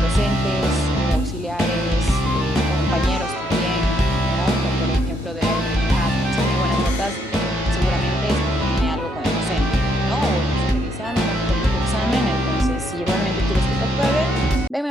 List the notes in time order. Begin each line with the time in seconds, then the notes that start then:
Already playing: A1 A2 E3 A3 E5
0.15 C2 C3 G3 C4, kick, open hi-hat
0.62 D2 D3 A3 D4, snare, open hi-hat
0.95 C2 C3 G3 C4
1.11 kick, open hi-hat
1.59 A1 A2 E3 A3, snare, open hi-hat
1.92 kick
2.08 C2 C3 G3 C4 D6, kick, open hi-hat
2.24 C6, snare
2.41 A5
2.55 D2 D3 A3 D4 G5, snare, open hi-hat
2.75 E5
2.87 C2 C3 G3 C4 C5
3.03 A4, kick, crash
3.22 G4
3.37 E4
3.51 A1 A2 E3 A3 E4, snare, open hi-hat
3.83 kick
3.98 C2 C3 G3 C4, kick, open hi-hat
4.46 C2 C3 G3 C4, snare, open hi-hat
4.95 kick, open hi-hat
5.41 A1 A2 E3 A3 C6, snare, open hi-hat
5.61 A5
5.75 G5, kick
5.89 C2 C3 G3 C4 C6, kick, open hi-hat
6.07 A5, snare
6.24 G5
6.37 C2 C3 G3 C4 C6, snare, open hi-hat
6.57 C6
6.71 snare
6.78 snare
6.85 kick, crash
7.33 A1 A2 E3 A3, snare, crash
7.66 A5, kick
7.81 C2 C3 G3 C4, kick, crash
7.85 F#5
7.99 A5, snare
8.16 E5
8.29 D2 D3 A3 D4 C#5, snare, crash
8.47 E5
8.62 C2 C3 G3 C4 B4
8.77 A4, kick, crash
8.98 B4
9.14 F#4
9.24 A1 A2 E3 A3, snare, crash
9.29 E4
9.46 F#4
9.58 G4, kick
9.73 C2 C3 G3 C4, kick, crash
10.20 D2 D3 A3 D4, snare, crash
10.52 C2 C3 G3 C4
10.69 kick, crash
11.04 A5
11.16 A1 A2 E3 A3, snare, crash
11.21 G5
11.35 E5
11.49 C5, kick
11.63 C2 C3 G3 C4, kick, crash
11.68 A4
11.81 G4, snare
11.99 E4
12.10 C2 C3 G3 C4, snare, crash
12.15 G4
12.60 kick, crash
13.07 A1 A2 E3 A3, snare, crash
13.40 kick
13.55 C2 C3 G3 C4, kick, crash
13.72 snare
14.03 C2 C3 G3 C4 E5, snare, crash
14.21 F#5
14.35 snare
14.43 floor tom
14.51 kick, splash, crash